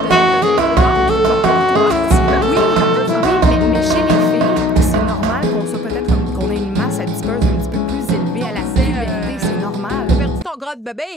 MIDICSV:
0, 0, Header, 1, 6, 480
1, 0, Start_track
1, 0, Key_signature, 4, "major"
1, 0, Tempo, 665188
1, 81, Time_signature, 4, 2, 24, 8
1, 7521, End_track
2, 0, Start_track
2, 0, Title_t, "Tenor saxophone"
2, 0, Program_c, 0, 66
2, 80, Note_on_c, 0, 66, 104
2, 309, Note_on_c, 0, 68, 92
2, 320, Note_off_c, 0, 66, 0
2, 422, Note_on_c, 0, 64, 83
2, 433, Note_off_c, 0, 68, 0
2, 557, Note_on_c, 0, 66, 94
2, 567, Note_off_c, 0, 64, 0
2, 791, Note_on_c, 0, 69, 95
2, 802, Note_off_c, 0, 66, 0
2, 1038, Note_on_c, 0, 66, 90
2, 1049, Note_off_c, 0, 69, 0
2, 1267, Note_on_c, 0, 68, 92
2, 1277, Note_off_c, 0, 66, 0
2, 1378, Note_on_c, 0, 64, 83
2, 1389, Note_off_c, 0, 68, 0
2, 1526, Note_on_c, 0, 66, 90
2, 1537, Note_off_c, 0, 64, 0
2, 1749, Note_on_c, 0, 69, 94
2, 1760, Note_off_c, 0, 66, 0
2, 2220, Note_off_c, 0, 69, 0
2, 2225, Note_on_c, 0, 64, 71
2, 2338, Note_on_c, 0, 66, 76
2, 2349, Note_off_c, 0, 64, 0
2, 2473, Note_on_c, 0, 63, 81
2, 2484, Note_off_c, 0, 66, 0
2, 2699, Note_off_c, 0, 63, 0
2, 2703, Note_on_c, 0, 63, 78
2, 3641, Note_off_c, 0, 63, 0
2, 7521, End_track
3, 0, Start_track
3, 0, Title_t, "Nylon-string guitar"
3, 0, Program_c, 1, 24
3, 0, Note_on_c, 1, 52, 62
3, 0, Note_on_c, 1, 57, 65
3, 0, Note_on_c, 1, 61, 70
3, 69, Note_on_c, 1, 42, 64
3, 269, Note_off_c, 1, 52, 0
3, 271, Note_off_c, 1, 61, 0
3, 272, Note_off_c, 1, 57, 0
3, 306, Note_on_c, 1, 52, 54
3, 308, Note_on_c, 1, 57, 59
3, 309, Note_on_c, 1, 61, 59
3, 530, Note_off_c, 1, 42, 0
3, 538, Note_off_c, 1, 52, 0
3, 539, Note_off_c, 1, 57, 0
3, 539, Note_off_c, 1, 61, 0
3, 556, Note_on_c, 1, 49, 68
3, 687, Note_on_c, 1, 52, 62
3, 691, Note_on_c, 1, 57, 64
3, 694, Note_on_c, 1, 61, 66
3, 885, Note_off_c, 1, 52, 0
3, 886, Note_off_c, 1, 57, 0
3, 888, Note_off_c, 1, 61, 0
3, 893, Note_on_c, 1, 52, 66
3, 897, Note_on_c, 1, 57, 57
3, 900, Note_on_c, 1, 61, 61
3, 988, Note_off_c, 1, 52, 0
3, 990, Note_off_c, 1, 57, 0
3, 991, Note_off_c, 1, 61, 0
3, 1013, Note_off_c, 1, 49, 0
3, 1034, Note_on_c, 1, 42, 66
3, 1036, Note_on_c, 1, 57, 58
3, 1038, Note_on_c, 1, 52, 55
3, 1041, Note_on_c, 1, 61, 60
3, 1179, Note_off_c, 1, 52, 0
3, 1179, Note_off_c, 1, 57, 0
3, 1180, Note_off_c, 1, 61, 0
3, 1256, Note_on_c, 1, 52, 55
3, 1264, Note_on_c, 1, 57, 58
3, 1265, Note_on_c, 1, 61, 63
3, 1492, Note_off_c, 1, 42, 0
3, 1492, Note_off_c, 1, 52, 0
3, 1496, Note_off_c, 1, 57, 0
3, 1497, Note_off_c, 1, 61, 0
3, 1517, Note_on_c, 1, 49, 67
3, 1642, Note_on_c, 1, 52, 64
3, 1645, Note_on_c, 1, 57, 62
3, 1648, Note_on_c, 1, 61, 75
3, 1842, Note_off_c, 1, 57, 0
3, 1843, Note_off_c, 1, 52, 0
3, 1845, Note_off_c, 1, 61, 0
3, 1850, Note_on_c, 1, 54, 65
3, 1852, Note_on_c, 1, 57, 64
3, 1857, Note_on_c, 1, 63, 67
3, 1973, Note_off_c, 1, 49, 0
3, 1995, Note_on_c, 1, 47, 65
3, 2186, Note_off_c, 1, 54, 0
3, 2187, Note_off_c, 1, 57, 0
3, 2188, Note_off_c, 1, 63, 0
3, 2221, Note_on_c, 1, 54, 54
3, 2224, Note_on_c, 1, 57, 50
3, 2227, Note_on_c, 1, 63, 61
3, 2452, Note_off_c, 1, 47, 0
3, 2455, Note_off_c, 1, 54, 0
3, 2456, Note_off_c, 1, 57, 0
3, 2457, Note_off_c, 1, 63, 0
3, 2475, Note_on_c, 1, 42, 71
3, 2600, Note_on_c, 1, 54, 64
3, 2604, Note_on_c, 1, 57, 66
3, 2608, Note_on_c, 1, 63, 67
3, 2921, Note_off_c, 1, 54, 0
3, 2922, Note_off_c, 1, 57, 0
3, 2924, Note_off_c, 1, 63, 0
3, 2932, Note_off_c, 1, 42, 0
3, 2948, Note_on_c, 1, 47, 68
3, 2950, Note_on_c, 1, 54, 59
3, 2953, Note_on_c, 1, 57, 49
3, 2954, Note_on_c, 1, 63, 64
3, 3155, Note_off_c, 1, 54, 0
3, 3157, Note_off_c, 1, 57, 0
3, 3157, Note_off_c, 1, 63, 0
3, 3183, Note_on_c, 1, 54, 60
3, 3186, Note_on_c, 1, 57, 54
3, 3189, Note_on_c, 1, 63, 58
3, 3409, Note_off_c, 1, 47, 0
3, 3431, Note_on_c, 1, 42, 64
3, 3512, Note_off_c, 1, 54, 0
3, 3513, Note_off_c, 1, 57, 0
3, 3515, Note_off_c, 1, 63, 0
3, 3563, Note_on_c, 1, 54, 61
3, 3565, Note_on_c, 1, 57, 61
3, 3569, Note_on_c, 1, 63, 67
3, 3882, Note_off_c, 1, 54, 0
3, 3882, Note_off_c, 1, 57, 0
3, 3885, Note_off_c, 1, 63, 0
3, 3890, Note_off_c, 1, 42, 0
3, 3910, Note_on_c, 1, 52, 58
3, 3913, Note_on_c, 1, 59, 46
3, 3916, Note_on_c, 1, 63, 43
3, 3916, Note_on_c, 1, 68, 51
3, 4236, Note_off_c, 1, 59, 0
3, 4236, Note_off_c, 1, 63, 0
3, 4238, Note_off_c, 1, 68, 0
3, 4254, Note_on_c, 1, 59, 49
3, 4258, Note_on_c, 1, 63, 45
3, 4262, Note_on_c, 1, 68, 55
3, 4371, Note_off_c, 1, 52, 0
3, 4393, Note_on_c, 1, 47, 58
3, 4588, Note_off_c, 1, 59, 0
3, 4590, Note_off_c, 1, 63, 0
3, 4592, Note_off_c, 1, 68, 0
3, 4625, Note_on_c, 1, 59, 46
3, 4630, Note_on_c, 1, 63, 45
3, 4632, Note_on_c, 1, 68, 52
3, 4774, Note_off_c, 1, 59, 0
3, 4775, Note_off_c, 1, 63, 0
3, 4776, Note_off_c, 1, 68, 0
3, 4852, Note_off_c, 1, 47, 0
3, 4880, Note_on_c, 1, 45, 59
3, 4883, Note_on_c, 1, 56, 45
3, 4884, Note_on_c, 1, 64, 52
3, 4886, Note_on_c, 1, 61, 49
3, 5202, Note_off_c, 1, 56, 0
3, 5203, Note_off_c, 1, 61, 0
3, 5203, Note_off_c, 1, 64, 0
3, 5219, Note_on_c, 1, 56, 51
3, 5223, Note_on_c, 1, 61, 49
3, 5226, Note_on_c, 1, 64, 59
3, 5336, Note_off_c, 1, 45, 0
3, 5360, Note_on_c, 1, 52, 56
3, 5551, Note_off_c, 1, 56, 0
3, 5553, Note_off_c, 1, 61, 0
3, 5555, Note_off_c, 1, 64, 0
3, 5587, Note_on_c, 1, 56, 50
3, 5590, Note_on_c, 1, 61, 49
3, 5593, Note_on_c, 1, 64, 53
3, 5795, Note_off_c, 1, 56, 0
3, 5797, Note_off_c, 1, 61, 0
3, 5799, Note_off_c, 1, 64, 0
3, 5816, Note_off_c, 1, 52, 0
3, 5838, Note_on_c, 1, 47, 58
3, 5840, Note_on_c, 1, 54, 45
3, 5844, Note_on_c, 1, 63, 51
3, 5845, Note_on_c, 1, 61, 46
3, 6065, Note_off_c, 1, 54, 0
3, 6066, Note_off_c, 1, 61, 0
3, 6067, Note_off_c, 1, 63, 0
3, 6181, Note_on_c, 1, 54, 54
3, 6185, Note_on_c, 1, 61, 53
3, 6189, Note_on_c, 1, 63, 59
3, 6296, Note_off_c, 1, 47, 0
3, 6318, Note_off_c, 1, 54, 0
3, 6327, Note_on_c, 1, 54, 59
3, 6514, Note_off_c, 1, 61, 0
3, 6517, Note_off_c, 1, 63, 0
3, 6544, Note_off_c, 1, 54, 0
3, 6552, Note_on_c, 1, 54, 53
3, 6556, Note_on_c, 1, 61, 46
3, 6561, Note_on_c, 1, 63, 51
3, 6698, Note_off_c, 1, 54, 0
3, 6700, Note_off_c, 1, 61, 0
3, 6702, Note_off_c, 1, 63, 0
3, 6802, Note_on_c, 1, 47, 60
3, 6806, Note_on_c, 1, 56, 47
3, 6806, Note_on_c, 1, 64, 52
3, 6809, Note_on_c, 1, 66, 55
3, 7028, Note_off_c, 1, 56, 0
3, 7030, Note_off_c, 1, 64, 0
3, 7030, Note_off_c, 1, 66, 0
3, 7139, Note_on_c, 1, 56, 56
3, 7144, Note_on_c, 1, 64, 54
3, 7145, Note_on_c, 1, 66, 55
3, 7259, Note_off_c, 1, 47, 0
3, 7284, Note_on_c, 1, 47, 56
3, 7474, Note_off_c, 1, 56, 0
3, 7475, Note_off_c, 1, 64, 0
3, 7476, Note_off_c, 1, 66, 0
3, 7521, Note_off_c, 1, 47, 0
3, 7521, End_track
4, 0, Start_track
4, 0, Title_t, "Pandeiro"
4, 77, Note_on_c, 9, 54, 85
4, 149, Note_off_c, 9, 54, 0
4, 202, Note_on_c, 9, 54, 34
4, 274, Note_off_c, 9, 54, 0
4, 302, Note_on_c, 9, 54, 58
4, 375, Note_off_c, 9, 54, 0
4, 416, Note_on_c, 9, 54, 62
4, 488, Note_off_c, 9, 54, 0
4, 554, Note_on_c, 9, 54, 78
4, 626, Note_off_c, 9, 54, 0
4, 685, Note_on_c, 9, 54, 33
4, 757, Note_off_c, 9, 54, 0
4, 784, Note_on_c, 9, 54, 57
4, 856, Note_off_c, 9, 54, 0
4, 899, Note_on_c, 9, 54, 62
4, 971, Note_off_c, 9, 54, 0
4, 1037, Note_on_c, 9, 54, 82
4, 1109, Note_off_c, 9, 54, 0
4, 1163, Note_on_c, 9, 54, 33
4, 1235, Note_off_c, 9, 54, 0
4, 1266, Note_on_c, 9, 54, 53
4, 1338, Note_off_c, 9, 54, 0
4, 1374, Note_on_c, 9, 54, 68
4, 1446, Note_off_c, 9, 54, 0
4, 1520, Note_on_c, 9, 54, 88
4, 1592, Note_off_c, 9, 54, 0
4, 1646, Note_on_c, 9, 54, 32
4, 1718, Note_off_c, 9, 54, 0
4, 1746, Note_on_c, 9, 54, 55
4, 1819, Note_off_c, 9, 54, 0
4, 1852, Note_on_c, 9, 54, 65
4, 1924, Note_off_c, 9, 54, 0
4, 1994, Note_on_c, 9, 54, 81
4, 2066, Note_off_c, 9, 54, 0
4, 2121, Note_on_c, 9, 54, 35
4, 2193, Note_off_c, 9, 54, 0
4, 2218, Note_on_c, 9, 54, 56
4, 2290, Note_off_c, 9, 54, 0
4, 2331, Note_on_c, 9, 54, 64
4, 2403, Note_off_c, 9, 54, 0
4, 2470, Note_on_c, 9, 54, 81
4, 2542, Note_off_c, 9, 54, 0
4, 2603, Note_on_c, 9, 54, 34
4, 2675, Note_off_c, 9, 54, 0
4, 2705, Note_on_c, 9, 54, 57
4, 2778, Note_off_c, 9, 54, 0
4, 2817, Note_on_c, 9, 54, 62
4, 2889, Note_off_c, 9, 54, 0
4, 2957, Note_on_c, 9, 54, 84
4, 3029, Note_off_c, 9, 54, 0
4, 3080, Note_on_c, 9, 54, 34
4, 3152, Note_off_c, 9, 54, 0
4, 3182, Note_on_c, 9, 54, 56
4, 3254, Note_off_c, 9, 54, 0
4, 3293, Note_on_c, 9, 54, 72
4, 3365, Note_off_c, 9, 54, 0
4, 3435, Note_on_c, 9, 54, 85
4, 3507, Note_off_c, 9, 54, 0
4, 3564, Note_on_c, 9, 54, 33
4, 3637, Note_off_c, 9, 54, 0
4, 3668, Note_on_c, 9, 54, 54
4, 3740, Note_off_c, 9, 54, 0
4, 3774, Note_on_c, 9, 54, 63
4, 3846, Note_off_c, 9, 54, 0
4, 3915, Note_on_c, 9, 54, 72
4, 3988, Note_off_c, 9, 54, 0
4, 4043, Note_on_c, 9, 54, 28
4, 4115, Note_off_c, 9, 54, 0
4, 4142, Note_on_c, 9, 54, 50
4, 4214, Note_off_c, 9, 54, 0
4, 4255, Note_on_c, 9, 54, 57
4, 4327, Note_off_c, 9, 54, 0
4, 4390, Note_on_c, 9, 54, 70
4, 4462, Note_off_c, 9, 54, 0
4, 4519, Note_on_c, 9, 54, 27
4, 4592, Note_off_c, 9, 54, 0
4, 4623, Note_on_c, 9, 54, 53
4, 4695, Note_off_c, 9, 54, 0
4, 4732, Note_on_c, 9, 54, 53
4, 4804, Note_off_c, 9, 54, 0
4, 4873, Note_on_c, 9, 54, 70
4, 4945, Note_off_c, 9, 54, 0
4, 5003, Note_on_c, 9, 54, 29
4, 5075, Note_off_c, 9, 54, 0
4, 5103, Note_on_c, 9, 54, 49
4, 5175, Note_off_c, 9, 54, 0
4, 5215, Note_on_c, 9, 54, 58
4, 5287, Note_off_c, 9, 54, 0
4, 5351, Note_on_c, 9, 54, 74
4, 5424, Note_off_c, 9, 54, 0
4, 5480, Note_on_c, 9, 54, 28
4, 5552, Note_off_c, 9, 54, 0
4, 5582, Note_on_c, 9, 54, 48
4, 5654, Note_off_c, 9, 54, 0
4, 5691, Note_on_c, 9, 54, 57
4, 5763, Note_off_c, 9, 54, 0
4, 5836, Note_on_c, 9, 54, 72
4, 5908, Note_off_c, 9, 54, 0
4, 5963, Note_on_c, 9, 54, 29
4, 6035, Note_off_c, 9, 54, 0
4, 6068, Note_on_c, 9, 54, 51
4, 6140, Note_off_c, 9, 54, 0
4, 6178, Note_on_c, 9, 54, 56
4, 6250, Note_off_c, 9, 54, 0
4, 6320, Note_on_c, 9, 54, 73
4, 6393, Note_off_c, 9, 54, 0
4, 6446, Note_on_c, 9, 54, 30
4, 6518, Note_off_c, 9, 54, 0
4, 6550, Note_on_c, 9, 54, 49
4, 6622, Note_off_c, 9, 54, 0
4, 6657, Note_on_c, 9, 54, 57
4, 6729, Note_off_c, 9, 54, 0
4, 6799, Note_on_c, 9, 54, 69
4, 6871, Note_off_c, 9, 54, 0
4, 6926, Note_on_c, 9, 54, 30
4, 6998, Note_off_c, 9, 54, 0
4, 7026, Note_on_c, 9, 54, 46
4, 7099, Note_off_c, 9, 54, 0
4, 7141, Note_on_c, 9, 54, 58
4, 7213, Note_off_c, 9, 54, 0
4, 7280, Note_on_c, 9, 54, 74
4, 7352, Note_off_c, 9, 54, 0
4, 7411, Note_on_c, 9, 54, 29
4, 7483, Note_off_c, 9, 54, 0
4, 7521, End_track
5, 0, Start_track
5, 0, Title_t, "Tamborim"
5, 77, Note_on_c, 9, 60, 80
5, 149, Note_off_c, 9, 60, 0
5, 416, Note_on_c, 9, 60, 81
5, 488, Note_off_c, 9, 60, 0
5, 554, Note_on_c, 9, 60, 84
5, 626, Note_off_c, 9, 60, 0
5, 899, Note_on_c, 9, 60, 76
5, 971, Note_off_c, 9, 60, 0
5, 1037, Note_on_c, 9, 60, 83
5, 1109, Note_off_c, 9, 60, 0
5, 1266, Note_on_c, 9, 60, 79
5, 1338, Note_off_c, 9, 60, 0
5, 1646, Note_on_c, 9, 60, 78
5, 1718, Note_off_c, 9, 60, 0
5, 1852, Note_on_c, 9, 60, 82
5, 1924, Note_off_c, 9, 60, 0
5, 1994, Note_on_c, 9, 60, 81
5, 2066, Note_off_c, 9, 60, 0
5, 2331, Note_on_c, 9, 60, 83
5, 2403, Note_off_c, 9, 60, 0
5, 2470, Note_on_c, 9, 60, 83
5, 2542, Note_off_c, 9, 60, 0
5, 2817, Note_on_c, 9, 60, 79
5, 2889, Note_off_c, 9, 60, 0
5, 2957, Note_on_c, 9, 60, 79
5, 3029, Note_off_c, 9, 60, 0
5, 3182, Note_on_c, 9, 60, 80
5, 3254, Note_off_c, 9, 60, 0
5, 3564, Note_on_c, 9, 60, 81
5, 3637, Note_off_c, 9, 60, 0
5, 3774, Note_on_c, 9, 60, 74
5, 3846, Note_off_c, 9, 60, 0
5, 7521, End_track
6, 0, Start_track
6, 0, Title_t, "Drums"
6, 77, Note_on_c, 9, 82, 81
6, 77, Note_on_c, 9, 87, 60
6, 149, Note_off_c, 9, 82, 0
6, 149, Note_off_c, 9, 87, 0
6, 202, Note_on_c, 9, 82, 32
6, 274, Note_off_c, 9, 82, 0
6, 302, Note_on_c, 9, 82, 68
6, 375, Note_off_c, 9, 82, 0
6, 416, Note_on_c, 9, 82, 79
6, 416, Note_on_c, 9, 87, 31
6, 488, Note_off_c, 9, 82, 0
6, 488, Note_off_c, 9, 87, 0
6, 554, Note_on_c, 9, 82, 83
6, 554, Note_on_c, 9, 87, 106
6, 626, Note_off_c, 9, 82, 0
6, 626, Note_off_c, 9, 87, 0
6, 685, Note_on_c, 9, 82, 34
6, 757, Note_off_c, 9, 82, 0
6, 784, Note_on_c, 9, 87, 31
6, 856, Note_off_c, 9, 87, 0
6, 899, Note_on_c, 9, 82, 78
6, 899, Note_on_c, 9, 87, 31
6, 971, Note_off_c, 9, 82, 0
6, 971, Note_off_c, 9, 87, 0
6, 1037, Note_on_c, 9, 82, 83
6, 1037, Note_on_c, 9, 87, 58
6, 1109, Note_off_c, 9, 82, 0
6, 1109, Note_off_c, 9, 87, 0
6, 1163, Note_on_c, 9, 82, 31
6, 1235, Note_off_c, 9, 82, 0
6, 1374, Note_on_c, 9, 82, 83
6, 1374, Note_on_c, 9, 87, 34
6, 1446, Note_off_c, 9, 82, 0
6, 1446, Note_off_c, 9, 87, 0
6, 1520, Note_on_c, 9, 82, 83
6, 1520, Note_on_c, 9, 87, 110
6, 1592, Note_off_c, 9, 82, 0
6, 1592, Note_off_c, 9, 87, 0
6, 1646, Note_on_c, 9, 82, 35
6, 1718, Note_off_c, 9, 82, 0
6, 1746, Note_on_c, 9, 82, 65
6, 1819, Note_off_c, 9, 82, 0
6, 1852, Note_on_c, 9, 82, 75
6, 1852, Note_on_c, 9, 87, 32
6, 1924, Note_off_c, 9, 82, 0
6, 1924, Note_off_c, 9, 87, 0
6, 1994, Note_on_c, 9, 82, 77
6, 1994, Note_on_c, 9, 87, 61
6, 2066, Note_off_c, 9, 82, 0
6, 2066, Note_off_c, 9, 87, 0
6, 2121, Note_on_c, 9, 82, 32
6, 2193, Note_off_c, 9, 82, 0
6, 2218, Note_on_c, 9, 82, 69
6, 2290, Note_off_c, 9, 82, 0
6, 2331, Note_on_c, 9, 82, 77
6, 2331, Note_on_c, 9, 87, 33
6, 2403, Note_off_c, 9, 82, 0
6, 2403, Note_off_c, 9, 87, 0
6, 2470, Note_on_c, 9, 82, 80
6, 2470, Note_on_c, 9, 87, 103
6, 2542, Note_off_c, 9, 82, 0
6, 2542, Note_off_c, 9, 87, 0
6, 2603, Note_on_c, 9, 82, 34
6, 2675, Note_off_c, 9, 82, 0
6, 2817, Note_on_c, 9, 82, 76
6, 2817, Note_on_c, 9, 87, 31
6, 2889, Note_off_c, 9, 82, 0
6, 2889, Note_off_c, 9, 87, 0
6, 2957, Note_on_c, 9, 82, 82
6, 2957, Note_on_c, 9, 87, 61
6, 3029, Note_off_c, 9, 82, 0
6, 3029, Note_off_c, 9, 87, 0
6, 3080, Note_on_c, 9, 82, 34
6, 3152, Note_off_c, 9, 82, 0
6, 3293, Note_on_c, 9, 82, 80
6, 3293, Note_on_c, 9, 87, 34
6, 3365, Note_off_c, 9, 82, 0
6, 3365, Note_off_c, 9, 87, 0
6, 3435, Note_on_c, 9, 82, 86
6, 3435, Note_on_c, 9, 87, 107
6, 3507, Note_off_c, 9, 82, 0
6, 3507, Note_off_c, 9, 87, 0
6, 3564, Note_on_c, 9, 82, 34
6, 3637, Note_off_c, 9, 82, 0
6, 3774, Note_on_c, 9, 82, 80
6, 3774, Note_on_c, 9, 87, 33
6, 3846, Note_off_c, 9, 82, 0
6, 3846, Note_off_c, 9, 87, 0
6, 3915, Note_on_c, 9, 87, 52
6, 3988, Note_off_c, 9, 87, 0
6, 4255, Note_on_c, 9, 87, 28
6, 4327, Note_off_c, 9, 87, 0
6, 4390, Note_on_c, 9, 87, 88
6, 4462, Note_off_c, 9, 87, 0
6, 4623, Note_on_c, 9, 87, 26
6, 4695, Note_off_c, 9, 87, 0
6, 4732, Note_on_c, 9, 87, 27
6, 4804, Note_off_c, 9, 87, 0
6, 4873, Note_on_c, 9, 87, 50
6, 4945, Note_off_c, 9, 87, 0
6, 5215, Note_on_c, 9, 87, 29
6, 5287, Note_off_c, 9, 87, 0
6, 5351, Note_on_c, 9, 87, 87
6, 5424, Note_off_c, 9, 87, 0
6, 5691, Note_on_c, 9, 87, 28
6, 5763, Note_off_c, 9, 87, 0
6, 5836, Note_on_c, 9, 87, 53
6, 5908, Note_off_c, 9, 87, 0
6, 6178, Note_on_c, 9, 87, 29
6, 6250, Note_off_c, 9, 87, 0
6, 6320, Note_on_c, 9, 87, 89
6, 6393, Note_off_c, 9, 87, 0
6, 6550, Note_on_c, 9, 87, 26
6, 6622, Note_off_c, 9, 87, 0
6, 6657, Note_on_c, 9, 87, 28
6, 6729, Note_off_c, 9, 87, 0
6, 6799, Note_on_c, 9, 87, 51
6, 6871, Note_off_c, 9, 87, 0
6, 7141, Note_on_c, 9, 87, 29
6, 7213, Note_off_c, 9, 87, 0
6, 7280, Note_on_c, 9, 87, 94
6, 7352, Note_off_c, 9, 87, 0
6, 7521, End_track
0, 0, End_of_file